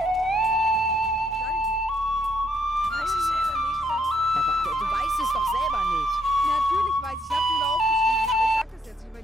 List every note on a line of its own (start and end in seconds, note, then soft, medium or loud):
0.01 0.07 E5 soft
0.06 0.25 F#5 medium
0.23 1.30 A5 medium
1.31 1.90 A5 soft
1.89 2.49 C#6 soft
2.48 2.91 D6 soft
2.91 3.03 F6 soft
3.02 3.57 E6 medium
3.55 3.84 D6 medium
3.83 3.91 C6 medium
3.90 3.99 A#5 soft
3.98 4.13 C6 medium
4.11 4.66 E6 medium
4.65 4.74 D6 medium
4.72 4.83 C6 medium
4.81 5.22 D6 medium
5.21 5.32 C6 medium
5.30 5.37 D6 soft
5.36 5.49 C6 medium
5.47 5.54 A#5 soft
5.52 5.72 C6 medium
5.70 6.22 D6 medium
6.23 6.98 C#6 medium
7.30 7.81 B5 medium
7.80 8.24 A5 medium
8.28 8.34 B5 medium
8.32 8.62 A5 medium